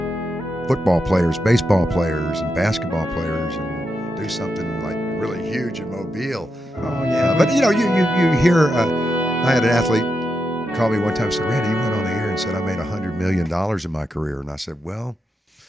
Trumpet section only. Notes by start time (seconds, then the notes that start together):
Already playing: G#4
0.40 B4
0.89 B4
1.90 E5
2.89 C#5
3.85 A4
6.76 E5
7.73 B4
8.71 B4
10.66 F#4